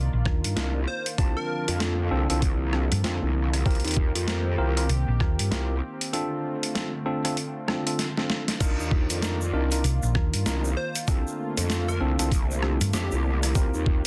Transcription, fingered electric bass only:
0.00 0.10 C2 medium
0.13 0.24 A#1 loud
0.26 0.41 D#2 medium
0.44 0.55 G2 medium
2.92 3.02 G2 medium
4.89 5.05 C2 medium
5.08 5.18 A#1 medium
5.20 5.36 D#2 loud
5.39 5.49 G2 medium
9.84 10.00 C2 medium
10.03 10.13 A#1 loud
10.34 10.44 G2 medium
12.81 12.92 G2 medium

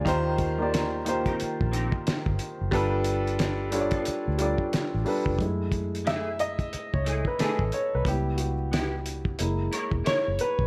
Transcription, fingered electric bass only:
0.07 1.23 D#2 loud
1.42 muted fingered electric bass stroke soft
1.62 1.89 A#1 medium
2.09 muted fingered electric bass stroke soft
2.28 2.38 G1 medium
2.61 2.71 F#1 medium
2.73 4.02 G1 loud
4.08 muted fingered electric bass stroke soft
4.28 4.55 D2 medium
4.75 muted fingered electric bass stroke soft
4.94 5.04 A1 medium
5.27 5.37 F1 medium
5.40 6.69 F#2 medium
6.74 muted fingered electric bass stroke soft
6.95 7.22 C#2 medium
7.41 muted fingered electric bass stroke soft
7.60 7.70 A1 medium
7.95 8.05 C2 medium
8.07 9.42 C#2 loud
9.40 9.68 F#1 medium
9.93 10.03 E1 medium
10.28 10.38 F#1 medium
10.60 10.67 A#1 medium

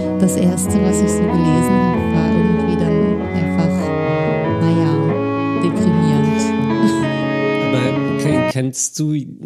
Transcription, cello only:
0.03 0.65 F#3 medium
0.66 1.31 G#3 medium
1.29 1.95 B3 medium
1.93 2.89 A3 medium
2.88 3.18 G#3 medium
3.19 3.83 F#3 medium
3.81 4.46 D#3 medium
4.45 5.14 E3 medium
5.12 5.75 C#4 medium
5.75 6.71 A3 medium
6.69 7.03 E4 medium
7.02 7.98 D#4 medium
7.96 8.28 C#4 medium
8.29 8.51 D#4 medium

